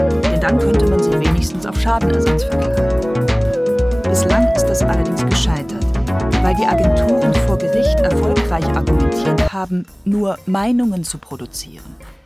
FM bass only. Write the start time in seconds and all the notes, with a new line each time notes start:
Already playing: D#2
0.48 D2
0.74 D#2
1.12 D#3
1.25 D#2
2.01 D#2
2.27 D#3
2.52 D#2
2.64 A#1
2.77 B1
3.15 B2
3.28 A2
4.04 F#2
4.55 A#1
4.81 B1
5.19 B2
5.31 B1
5.95 B1
6.08 F#2
6.21 B1
6.33 A1
6.46 A#1
6.71 B1
6.84 D#2
7.22 D#3
7.35 A#2
8.11 D#2
8.62 D2
8.87 D#2
9.25 D#3
9.38 D#2